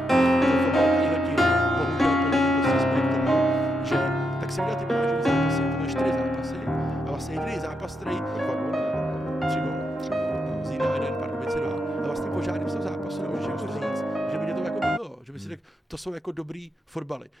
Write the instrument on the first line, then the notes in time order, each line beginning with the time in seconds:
grand piano
Already playing: C1 C2 D#4 G4 C5 D#5 G5
0.09 F1 F2 C4
0.42 C#4
0.74 D#4 C5 F5 G#5
1.38 A#0 A#1 F4
2.00 C#4 C#5 F5 C#6
2.32 C#4
2.64 C1 C2 C4
2.95 C#4
3.27 D#4 D#5 G#5 C6
3.91 C#1 C#2 F4
4.58 C#5 F5 A#5
4.90 A#3
5.25 D#1 D#2 C#4
5.96 C4 C5 D#5 G#5
6.67 D#1 D#2
7.36 A#4 D#5 G5
8.06 G#1
8.23 C4
8.39 D#4 C#5
8.58 C4
8.73 D#5
8.93 D#2
9.08 D#4
9.26 C4
9.41 D#2 F5
9.61 C4
9.79 D#4
9.96 C4
10.12 D#5
10.30 D#2
10.48 D#4
10.65 C4
10.80 G1 C5
10.99 A#3
11.14 D#4
11.32 A#3
11.47 A#4
11.65 G2
11.82 D#4
11.98 A#3
12.16 G1
12.32 G2
12.48 D#4
12.65 A#3
12.99 G2
13.17 D#4
13.34 A#3
13.44 G#1
13.67 G#3
13.82 C4 C#5
14.00 D#4
14.15 D#5
14.33 G#3
14.50 C4
14.66 D#4
14.82 D#2 F5